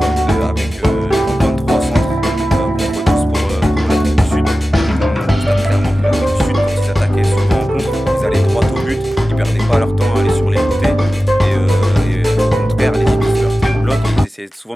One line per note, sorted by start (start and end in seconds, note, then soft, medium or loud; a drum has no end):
0.00 0.67 D2 medium
0.00 0.46 A3 medium
0.00 0.46 D4 medium
0.00 0.47 F#4 medium
0.00 0.09 F#4 medium
0.00 cross-stick medium
0.00 closed hi-hat medium
0.00 high conga medium
0.10 0.16 F#4 medium
0.16 0.26 F#4 medium
0.16 closed hi-hat medium
0.28 0.82 A3 medium
0.28 0.85 E4 loud
0.28 kick medium
0.28 closed hi-hat medium
0.43 high conga medium
0.56 closed hi-hat medium
0.56 low conga medium
0.71 closed hi-hat medium
0.83 1.23 C2 medium
0.83 1.18 A3 medium
0.83 1.18 C4 medium
0.83 1.19 E4 medium
0.83 1.11 E4 medium
0.83 1.13 A4 medium
0.83 kick loud
0.83 closed hi-hat medium
1.11 1.64 E4 medium
1.11 1.69 G4 loud
1.11 cross-stick medium
1.11 closed hi-hat medium
1.27 1.78 C2 medium
1.27 closed hi-hat medium
1.27 high conga medium
1.39 1.57 A3 medium
1.39 1.57 C4 medium
1.39 1.58 E4 medium
1.39 kick medium
1.39 closed hi-hat medium
1.67 2.35 A3 medium
1.67 2.35 C4 medium
1.67 1.95 D4 medium
1.67 2.35 E4 medium
1.67 1.97 F#4 medium
1.67 closed hi-hat medium
1.67 low conga medium
1.82 2.89 C2 medium
1.82 closed hi-hat medium
1.94 2.03 C4 medium
1.94 2.02 E4 medium
1.94 kick loud
1.94 closed hi-hat medium
2.03 2.09 E4 medium
2.10 2.16 E4 medium
2.17 2.24 E4 medium
2.23 2.31 E4 medium
2.23 cross-stick medium
2.23 closed hi-hat medium
2.23 high conga medium
2.32 2.39 E4 medium
2.37 2.48 E4 medium
2.37 closed hi-hat medium
2.51 2.60 C4 medium
2.51 2.59 E4 loud
2.51 kick medium
2.51 closed hi-hat medium
2.60 2.67 E4 medium
2.67 2.74 E4 medium
2.67 high conga medium
2.75 2.80 E4 medium
2.75 closed hi-hat loud
2.80 2.88 E4 medium
2.80 high conga medium
2.80 low conga medium
2.89 2.96 E4 medium
2.93 3.04 E4 medium
2.93 closed hi-hat medium
3.06 3.45 D2 loud
3.06 3.40 A3 medium
3.06 3.40 D4 medium
3.06 4.70 D4 medium
3.06 4.69 F#4 medium
3.06 3.41 F#4 medium
3.06 kick loud
3.06 closed hi-hat medium
3.34 cross-stick medium
3.34 closed hi-hat medium
3.49 4.01 D2 medium
3.49 closed hi-hat medium
3.49 high conga medium
3.62 3.79 A3 medium
3.62 3.80 D4 medium
3.62 3.80 F#4 medium
3.62 kick medium
3.62 closed hi-hat medium
3.77 cross-stick medium
3.89 4.14 A3 medium
3.89 4.15 D4 medium
3.89 4.15 F#4 loud
3.89 closed hi-hat medium
3.89 low conga medium
4.04 5.11 D2 medium
4.04 closed hi-hat medium
4.04 high conga medium
4.18 kick loud
4.18 closed hi-hat medium
4.31 4.90 A3 medium
4.31 4.90 D4 medium
4.31 4.90 F#4 medium
4.31 low conga medium
4.45 4.71 F#5 medium
4.45 cross-stick medium
4.45 closed hi-hat medium
4.61 closed hi-hat medium
4.73 4.99 E5 medium
4.73 kick medium
4.73 snare medium
4.88 high tom medium
4.88 high conga medium
5.00 5.27 C5 medium
5.00 mid tom medium
5.00 low conga medium
5.16 floor tom medium
5.27 6.08 G1 medium
5.27 5.53 B3 medium
5.27 5.53 D4 medium
5.27 5.54 G4 medium
5.27 5.46 E5 loud
5.27 kick medium
5.27 crash medium
5.47 5.66 D5 medium
5.57 closed hi-hat medium
5.57 high conga medium
5.65 6.04 E5 medium
5.70 5.95 B3 medium
5.70 5.96 D4 medium
5.70 5.96 G4 medium
5.70 closed hi-hat medium
5.84 kick medium
5.84 closed hi-hat soft
5.99 high conga medium
6.04 6.22 D5 medium
6.10 6.28 D2 medium
6.10 6.28 B3 medium
6.10 6.29 D4 medium
6.10 6.29 G4 medium
6.10 cross-stick medium
6.10 closed hi-hat medium
6.22 6.41 C5 medium
6.27 6.92 G1 medium
6.27 closed hi-hat medium
6.40 6.82 B3 medium
6.40 6.83 D4 medium
6.40 6.83 G4 medium
6.40 6.59 B4 medium
6.40 kick loud
6.40 closed hi-hat medium
6.40 high conga medium
6.54 6.77 D5 medium
6.54 cross-stick medium
6.54 low conga medium
6.67 closed hi-hat medium
6.77 7.15 B4 medium
6.82 closed hi-hat medium
6.96 7.47 G1 medium
6.96 kick medium
6.96 cross-stick medium
6.96 closed hi-hat medium
7.09 7.34 B3 medium
7.09 7.35 D4 soft
7.09 7.35 G4 medium
7.14 7.33 G4 medium
7.23 closed hi-hat medium
7.23 low conga medium
7.32 7.51 B4 medium
7.37 cross-stick medium
7.37 closed hi-hat medium
7.37 high conga medium
7.50 8.30 C2 medium
7.50 7.76 C4 medium
7.50 7.77 E4 medium
7.50 7.70 G4 medium
7.50 7.77 G4 medium
7.50 kick loud
7.50 closed hi-hat medium
7.69 7.89 A4 medium
7.78 closed hi-hat medium
7.78 high conga medium
7.87 8.07 B4 medium
7.92 8.18 C4 medium
7.92 8.18 E4 medium
7.92 8.19 G4 medium
7.92 closed hi-hat medium
8.06 8.24 C5 medium
8.06 kick medium
8.06 closed hi-hat medium
8.20 high conga medium
8.25 8.44 A4 medium
8.33 8.50 G2 medium
8.33 8.51 C4 medium
8.33 8.51 E4 medium
8.33 8.52 G4 medium
8.33 closed hi-hat medium
8.33 low conga medium
8.44 8.51 G4 medium
8.48 9.14 C2 medium
8.48 closed hi-hat medium
8.52 8.57 G4 soft
8.58 9.04 C4 medium
8.58 9.04 E4 medium
8.58 8.64 G4 medium
8.58 kick loud
8.58 closed hi-hat medium
8.58 high conga medium
8.63 9.05 G4 medium
8.63 8.72 G4 soft
8.74 8.81 G4 soft
8.74 cross-stick medium
8.74 low conga medium
8.82 8.87 G4 soft
8.88 8.96 G4 soft
8.88 closed hi-hat medium
8.97 9.03 G4 soft
9.04 9.10 G4 soft
9.04 closed hi-hat medium
9.11 9.18 G4 soft
9.17 9.69 A1 medium
9.17 kick medium
9.17 cross-stick medium
9.17 closed hi-hat medium
9.31 9.56 C4 medium
9.31 9.57 E4 medium
9.31 9.57 G4 medium
9.44 closed hi-hat medium
9.44 low conga medium
9.59 cross-stick medium
9.59 closed hi-hat medium
9.59 high conga medium
9.72 10.53 G1 loud
9.72 9.98 B3 medium
9.72 9.98 D4 medium
9.72 9.99 G4 medium
9.72 10.02 A4 medium
9.72 kick medium
9.72 closed hi-hat soft
10.00 10.14 B4 medium
10.00 closed hi-hat medium
10.00 high conga medium
10.14 10.40 B3 medium
10.14 10.40 D4 medium
10.14 10.29 G4 medium
10.14 10.41 G4 medium
10.14 closed hi-hat medium
10.27 10.57 A4 medium
10.27 kick medium
10.27 closed hi-hat medium
10.43 high conga medium
10.55 10.72 D2 medium
10.55 10.73 B3 medium
10.55 10.74 D4 medium
10.55 10.74 G4 medium
10.55 10.71 C5 medium
10.55 cross-stick medium
10.55 closed hi-hat medium
10.55 low conga medium
10.70 11.36 G1 medium
10.70 10.77 B4 medium
10.70 closed hi-hat medium
10.83 11.26 B3 medium
10.83 11.27 D4 medium
10.83 11.27 G4 medium
10.83 11.28 D5 medium
10.83 kick loud
10.83 closed hi-hat medium
10.83 high conga medium
10.98 cross-stick medium
10.98 low conga medium
11.12 closed hi-hat medium
11.26 11.70 C5 medium
11.26 closed hi-hat medium
11.40 11.92 G1 medium
11.40 kick medium
11.40 cross-stick medium
11.40 closed hi-hat medium
11.53 11.79 B3 medium
11.53 11.79 D4 soft
11.53 11.80 G4 medium
11.67 12.20 B4 medium
11.67 closed hi-hat medium
11.67 low conga medium
11.81 cross-stick medium
11.81 closed hi-hat medium
11.81 high conga medium
11.95 12.75 A1 loud
11.95 12.20 A3 medium
11.95 12.21 D4 medium
11.95 12.22 G4 medium
11.95 kick medium
11.95 closed hi-hat medium
12.24 12.39 A4 medium
12.24 closed hi-hat medium
12.36 12.62 A3 medium
12.36 12.63 D4 medium
12.36 12.63 G4 medium
12.36 12.44 C5 medium
12.36 closed hi-hat medium
12.52 12.80 B4 loud
12.52 kick medium
12.52 closed hi-hat medium
12.65 high conga medium
12.78 12.92 A1 medium
12.78 12.96 A3 medium
12.78 12.96 D4 medium
12.78 12.96 G4 medium
12.78 12.87 A4 medium
12.78 closed hi-hat medium
12.78 low conga medium
12.93 13.59 A1 medium
12.93 13.01 G4 medium
12.93 closed hi-hat medium
13.02 13.48 A3 medium
13.02 13.48 D4 medium
13.02 13.08 G4 medium
13.06 13.49 G4 medium
13.06 13.16 G4 medium
13.06 kick loud
13.06 closed hi-hat medium
13.06 high conga medium
13.19 13.25 G4 medium
13.19 cross-stick medium
13.19 low conga medium
13.27 13.32 G4 medium
13.34 13.39 G4 medium
13.34 closed hi-hat medium
13.40 13.46 G4 medium
13.50 closed hi-hat medium
13.62 14.14 A1 medium
13.62 13.76 G5 loud
13.62 kick medium
13.62 cross-stick medium
13.62 closed hi-hat soft
13.62 high conga medium
13.74 14.00 A3 medium
13.74 14.01 D4 medium
13.74 14.01 G4 medium
13.74 high conga medium
13.89 14.26 E5 loud
13.89 closed hi-hat medium
13.89 low conga medium
14.03 cross-stick medium
14.03 closed hi-hat medium
14.03 low conga medium
14.16 14.26 G1 loud
14.16 14.26 B3 medium
14.16 14.26 D4 medium
14.16 14.26 G4 medium
14.16 kick loud
14.16 closed hi-hat medium